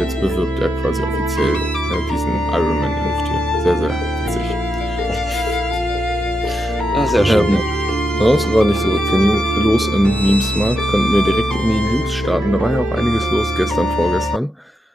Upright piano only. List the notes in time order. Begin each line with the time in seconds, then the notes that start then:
Already playing: C2 C3 A3 A4
0.17 E4
0.41 C3
0.65 A4
0.90 A3
1.13 A4
1.37 D2
1.61 A4
1.85 A2
2.09 A3
2.34 C4
2.58 A4
2.81 A2
3.06 A4
3.30 A2
3.54 A4
3.78 C4
4.01 A4
4.25 A#1
4.50 A4
4.75 F2
4.98 A4
5.22 A#3
5.46 A4
5.71 F2
5.95 A4
6.19 F2
6.43 A4
6.67 A#3
6.92 A4
7.16 D2
7.40 A4
7.65 A2
7.88 A4
8.13 A3
8.37 A4
8.60 A2
8.84 A4
9.08 A2
9.33 A4
9.56 A3
9.81 A4
10.04 C2
10.29 A4
10.53 C3
10.78 A4
11.02 A3
11.26 A4
11.51 C2
11.75 E4
12.00 C3
12.24 A4
12.49 A3
12.72 A4
12.97 D2
13.22 C5
13.46 A2
13.71 C5
13.95 A3
14.20 C5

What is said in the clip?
jetzt bewirbt er quasi offiziell äh, diesen Iron Man NFT. Sehr, sehr witzig. ah, sehr schön. Ähm, ansonsten war nicht so viel New los im Memes-Markt. Könnten wir direkt in die News starten. Da war ja auch einiges los gestern, vorgestern,